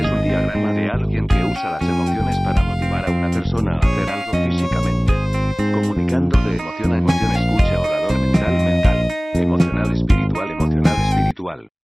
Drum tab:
CC |-----|-----|-----|-----|
HH |-----|xxxxx|xxxxx|xxxxx|
SD |-----|-----|-----|-----|
BD |-----|o----|o----|o----|

CC |-----|x----|-----|-----|
HH |xxxxx|-xxxx|xxxxx|xxxxx|
SD |-----|---o-|---o-|---o-|
BD |o----|o----|o----|o----|

CC |-----|
HH |xxxxx|
SD |---o-|
BD |o----|